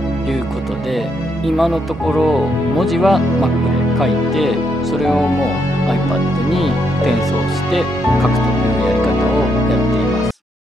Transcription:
Already playing: double bass section C#2, grand piano C#2 G#3 C#5 E5, cello section C#3, viola section E3 E4, alto flute C#4, violin section E5
0.42 cello section D#3, viola section G#3 C#4, violin section C#5
0.95 viola section E3 E4, cello section E3, grand piano G#3 C#5 E5, violin section E5
1.49 cello section D#3, viola section G#3 C#4, violin section C#5
2.00 double bass section E1, grand piano E2 G#5, cello section E2, french horn section G#3, violin section G#3 G#4, viola section B3 E4
2.28 violin section B3
2.52 grand piano B2, violin section E4
2.76 violin section G#4
3.02 grand piano G#3, violin section E4 C#5
3.28 violin section B3
3.53 violin section G#3 B4, grand piano E4
3.80 violin section B3
4.04 violin section E4, grand piano B4
4.30 violin section G#4
4.55 violin section E4, grand piano E4
4.81 violin section B3
5.05 double bass section F#1, cello section F#2, grand piano F#2 F#5, french horn section F#3, viola section F#3 C#4, violin section A3 A4 C#5
5.31 violin section C#4
5.55 grand piano C#3, violin section F#4
5.79 violin section A4
6.03 grand piano C#4, violin section F#4 C#5
6.27 violin section C#4
6.49 violin section A3
6.53 grand piano C#3, violin section B4
6.74 violin section C#4
6.99 french horn section C#3, violin section F#4 A4, grand piano A4 C#5
7.25 violin section A4
7.52 grand piano C#4, violin section F#4 G#4
7.78 violin section C#4
8.03 double bass section B1, grand piano B1 A5, cello section B2, french horn section A3, violin section C#4 F#4, viola section D#4
8.29 violin section D#4
8.55 grand piano F#2, violin section F#4 C#5
8.80 violin section B4
9.04 grand piano C#4, violin section F#4 B4
9.29 violin section D#4
9.52 violin section C#4 C#5, grand piano D#4
9.77 violin section D#4
10.01 violin section F#4 D#5, grand piano B4
10.26 violin section B4

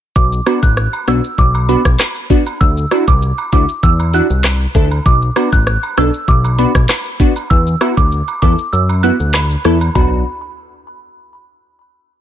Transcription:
0.16 analog synth bass B1, synth bell D6, kick, shaker
0.32 shaker
0.46 synth stab B3 D4 F#4, cross-stick, closed hi-hat, cabasa, high woodblock, shaker
0.63 analog synth bass A1, synth bell F#6, kick, shaker
0.77 cross-stick, shaker
0.93 high woodblock, shaker
1.08 analog synth bass B1, synth stab B3 D4 F#4, synth bell E6, cross-stick, closed hi-hat, cabasa, shaker
1.24 shaker
1.38 analog synth bass B1, synth bell D6, kick, shaker
1.55 high woodblock, shaker
1.69 synth stab B3 D4 F#4, synth bell B5, closed hi-hat, cabasa, shaker
1.85 analog synth bass B1, kick, cross-stick, shaker
2.00 cross-stick, clap, high woodblock, shaker
2.16 shaker
2.30 synth stab B3 D4 F#4, kick, closed hi-hat, cabasa, shaker
2.46 high woodblock, shaker
2.61 analog synth bass D2, synth bell E6, kick, shaker
2.77 shaker
2.91 synth stab D4 E4 F#4, cross-stick, closed hi-hat, cabasa, high woodblock, shaker
3.08 analog synth bass C2, synth bell D6, kick, shaker
3.22 shaker
3.38 high woodblock, shaker
3.52 analog synth bass D2, synth stab D4 E4 F#4, synth bell D6, kick, closed hi-hat, cabasa, shaker
3.69 shaker
3.83 analog synth bass E2, synth bell E6, kick, shaker
4.00 high woodblock, shaker
4.14 synth stab D4 E4 F#4, synth bell F#6, closed hi-hat, cabasa, shaker
4.30 analog synth bass C2, shaker
4.44 cross-stick, clap, high woodblock, shaker
4.61 shaker
4.75 analog synth bass D2, synth stab D4 E4 A4, kick, closed hi-hat, cabasa, shaker
4.91 high woodblock, shaker
5.06 analog synth bass B1, synth bell D6, kick, shaker
5.22 shaker
5.36 synth stab B3 D4 F#4, cross-stick, closed hi-hat, cabasa, high woodblock, shaker
5.52 analog synth bass A1, synth bell F#6, kick, shaker
5.67 cross-stick, shaker
5.83 high woodblock, shaker
5.97 analog synth bass B1, synth stab B3 D4 A4, synth bell E6, cross-stick, closed hi-hat, cabasa, shaker
6.14 shaker
6.28 analog synth bass B1, synth bell D6, kick, shaker
6.44 high woodblock, shaker
6.59 synth stab B3 D4 F#4, synth bell B5, closed hi-hat, cabasa, shaker
6.75 analog synth bass B1, kick, cross-stick, shaker
6.89 cross-stick, clap, high woodblock, shaker
7.06 shaker
7.20 synth stab B3 D4 F#4, kick, closed hi-hat, cabasa, shaker
7.36 high woodblock, shaker
7.50 analog synth bass E2, synth bell E6, kick, shaker
7.67 shaker
7.81 synth stab B3 E4 F#4, cross-stick, closed hi-hat, cabasa, high woodblock, shaker
7.97 analog synth bass D2, synth bell D6, kick, shaker
8.12 shaker
8.28 high woodblock, shaker
8.42 analog synth bass E2, synth stab B3 E4 A4, synth bell D6, kick, closed hi-hat, cabasa, shaker
8.59 shaker
8.73 analog synth bass F#2, synth bell E6, shaker
8.89 high woodblock, shaker
9.03 synth stab B3 E4 F#4, synth bell F#6, closed hi-hat, cabasa, shaker
9.20 analog synth bass D2, shaker
9.34 synth bell B5, cross-stick, clap, high woodblock, shaker
9.50 shaker
9.64 analog synth bass E2, synth stab B3 E4 A4, cross-stick, closed hi-hat, cabasa, shaker
9.81 high woodblock, shaker
9.95 analog synth bass B1, synth stab B3 D4 F#4, synth bell B5, kick, floor tom, high woodblock

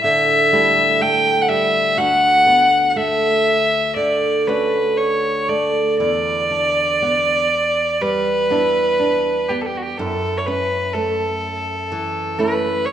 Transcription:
Already playing: nylon-string guitar A2 G3 A3 E4
0.04 nylon-string guitar D3, fiddle E5
0.52 nylon-string guitar G3 A3 E4
1.01 nylon-string guitar A3, fiddle G5
1.42 fiddle F#5
1.49 nylon-string guitar G3, fiddle E5
1.97 nylon-string guitar D2 F#4, fiddle F#5
2.46 nylon-string guitar B3
2.90 fiddle F#5
2.96 nylon-string guitar A3, fiddle E5
3.96 nylon-string guitar D3, fiddle D5
4.47 nylon-string guitar A3 C#4 F#4, fiddle B4
4.97 fiddle C#5
5.49 nylon-string guitar A3, fiddle D5
5.99 nylon-string guitar E2 E4, fiddle D5
6.50 nylon-string guitar D4
7.02 nylon-string guitar B3
8.01 nylon-string guitar G3, fiddle B4
8.50 nylon-string guitar B3 D4 E4
8.99 nylon-string guitar D4
9.49 nylon-string guitar B3, fiddle G4
9.62 fiddle A4
9.66 fiddle G4
9.77 fiddle F#4
9.82 fiddle G4
9.97 nylon-string guitar F#2 E4, fiddle A4
10.38 fiddle C#5
10.47 nylon-string guitar C#4, fiddle B4
10.94 nylon-string guitar A3, fiddle A4
11.92 nylon-string guitar E3
12.38 nylon-string guitar A3 C#4 E4, fiddle B4
12.86 fiddle C#5

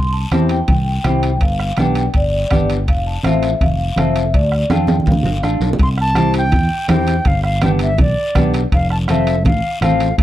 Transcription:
Already playing: fingered electric bass C2, vibraphone C6
0.13 vibraphone A5
0.31 fingered electric bass E2, clean electric guitar C4 E4 G4, vibraphone A5, bombo rim, high conga, high timbale, short guiro
0.49 vibraphone G5, high timbale, short guiro
0.68 fingered electric bass C2, bombo low, high conga, high timbale, long guiro
1.04 fingered electric bass C2, clean electric guitar C4 E4 G4, vibraphone G5, bombo rim, high conga, high timbale, short guiro
1.23 high timbale, short guiro
1.41 fingered electric bass G1, vibraphone F5, bombo low, high timbale, long guiro
1.60 bombo rim
1.77 fingered electric bass B1, clean electric guitar B3 D4 G4, vibraphone G5, bombo rim, high conga, high timbale, short guiro
1.95 high timbale, short guiro
2.14 fingered electric bass G1, vibraphone D5, bombo low, high timbale, long guiro
2.50 fingered electric bass G1, clean electric guitar B3 D4 G4, bombo low, bombo rim, high conga, high timbale, short guiro
2.70 high timbale, short guiro
2.87 fingered electric bass F1, vibraphone F5, bombo low, high timbale, long guiro
3.07 vibraphone A5
3.23 fingered electric bass A1, clean electric guitar C4 F4 A4, vibraphone E5, bombo rim, high conga, high timbale, short guiro
3.43 high timbale, short guiro
3.61 fingered electric bass F1, vibraphone F5, bombo low, high conga, high timbale, long guiro
3.96 fingered electric bass F1, clean electric guitar C4 F4 A4, vibraphone E5, bombo rim, high conga, high timbale, short guiro
4.16 high timbale, short guiro
4.34 fingered electric bass D2, vibraphone D5, bombo low, high timbale, long guiro
4.52 bombo rim
4.70 fingered electric bass F2, clean electric guitar D4 F4 A4, vibraphone G5, bombo rim, high conga, high timbale, short guiro
4.87 high conga, high timbale, short guiro
5.00 high conga
5.06 fingered electric bass D2, vibraphone F5, bombo low, low timbale, long guiro
5.12 high conga
5.23 fingered electric bass G1, low conga, low timbale
5.42 fingered electric bass A1, clean electric guitar D4 F4 A4, bombo rim, short guiro
5.60 fingered electric bass B1, low timbale, short guiro
5.73 low conga
5.79 fingered electric bass C2, bombo low, high timbale, long guiro
5.83 flute C6
5.98 flute A5, bombo rim
6.15 clean electric guitar C4 E4 G4, bombo rim, high conga, high timbale, short guiro
6.34 high timbale, short guiro
6.38 flute G5
6.52 fingered electric bass E2, bombo low, high conga, low conga, high timbale, long guiro
6.88 fingered electric bass E2, clean electric guitar C4 E4 G4, flute G5, bombo rim, high conga, high timbale, low timbale, short guiro
7.07 high timbale, short guiro
7.25 fingered electric bass G1, flute F5, bombo low, low conga, high timbale, long guiro
7.44 flute F5, bombo rim
7.61 clean electric guitar B3 D4 G4, flute G5, bombo rim, high conga, high timbale, short guiro
7.79 flute E5, high timbale, short guiro
7.98 fingered electric bass B1, flute D5, bombo low, high conga, low conga, high timbale, long guiro
8.35 fingered electric bass B1, clean electric guitar B3 D4 G4, bombo low, bombo rim, high conga, low conga, high timbale, short guiro
8.54 high timbale, short guiro
8.72 fingered electric bass F1, flute F5, bombo low, high timbale, long guiro
8.90 flute A5, bombo rim
9.08 clean electric guitar C4 F4 A4, flute E5, bombo rim, high conga, high timbale, short guiro
9.27 high timbale, short guiro
9.45 fingered electric bass A1, flute F5, bombo low, high conga, low conga, high timbale, long guiro
9.81 fingered electric bass A1, clean electric guitar C4 F4 A4, flute F5, bombo rim, high conga, high timbale, short guiro
10.00 high timbale, short guiro
10.18 fingered electric bass D2, bombo low, high timbale, long guiro

